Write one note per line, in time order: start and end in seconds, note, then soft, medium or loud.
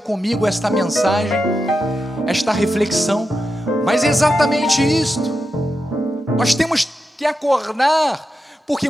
0.32 0.64 A#1 medium
0.68 0.93 A3 soft
0.68 0.94 A#3 soft
0.68 0.94 C4 soft
0.68 0.94 D4 soft
0.68 0.76 A4 medium
0.73 0.78 C5 medium
0.96 1.29 B4 medium
0.96 1.29 D#5 medium
1.06 1.38 G2 medium
1.31 1.65 C#5 medium
1.31 1.68 F5 medium
1.44 1.68 G3 medium
1.44 1.68 B3 soft
1.44 1.68 D#4 soft
1.44 1.69 F4 medium
1.68 3.13 D#5 medium
1.68 3.13 G5 medium
1.81 2.13 C2 medium
2.17 2.42 A#3 medium
2.17 2.42 C4 soft
2.17 2.42 D4 soft
2.17 2.43 D#4 medium
2.53 2.87 F2 medium
2.53 2.86 A3 medium
2.91 3.17 F3 medium
2.91 3.17 A3 soft
2.91 3.17 D#4 medium
3.30 3.62 A#1 medium
3.66 3.91 A3 medium
3.66 3.91 A#3 soft
3.66 3.92 C4 soft
3.66 3.92 D4 medium
3.66 3.90 A4 medium
3.66 3.89 C5 medium
3.91 4.05 C5 medium
3.91 4.03 D#5 medium
4.03 4.37 F1 medium
4.03 4.37 A2 medium
4.03 4.11 D5 medium
4.03 4.08 F5 medium
4.26 4.62 A5 loud
4.30 4.64 F5 medium
4.41 4.66 A3 medium
4.41 4.67 A#3 soft
4.41 4.67 C4 soft
4.41 4.67 D4 medium
4.62 5.85 A#5 medium
4.68 5.88 G5 medium
4.78 5.11 F1 medium
4.78 5.11 A2 medium
5.16 5.41 A3 soft
5.16 5.41 A#3 soft
5.16 5.41 C4 soft
5.16 5.42 D4 medium
5.53 5.86 F1 medium
5.91 6.16 A3 soft
5.91 6.16 A#3 soft
5.91 6.17 C4 soft
5.91 6.16 D4 medium
6.27 6.49 A#2 medium
6.27 6.50 A3 medium
6.27 6.50 C4 medium
6.27 6.50 D4 medium